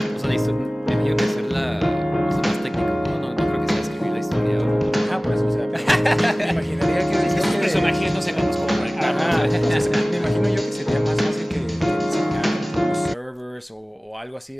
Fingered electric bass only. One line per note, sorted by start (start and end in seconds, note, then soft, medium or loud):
0.24 0.52 A#1 medium
0.89 1.16 A#1 medium
1.51 1.78 E2 medium
1.82 2.25 D#2 loud
2.31 2.43 C#2 medium
2.74 3.02 D#2 medium
3.39 3.82 D#2 medium
4.32 4.75 A#1 loud
4.81 4.93 G#1 medium
5.24 5.52 A#1 medium
5.89 6.16 A#1 medium
6.51 6.78 E2 medium
6.82 7.25 D#2 loud
7.31 7.43 C#2 medium
7.74 8.02 D#2 medium
8.39 8.82 D#2 medium
9.32 9.75 A#1 loud
9.81 9.93 G#1 medium
10.24 10.52 A#1 medium
10.89 11.16 A#1 medium
11.51 11.78 E2 medium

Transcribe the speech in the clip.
o sea, me imagino que hacerla, o sea, más técnico, ¿no? No, no creo que sea escribir la historia o... Ajá, por eso, o sea, pero me, me imaginaría que... Es que esos personajes no sabemos cómo conectarlos. Ajá, O sea, se- me imagino yo que sería más fácil que, que diseñar como que unos servers o, o algo así.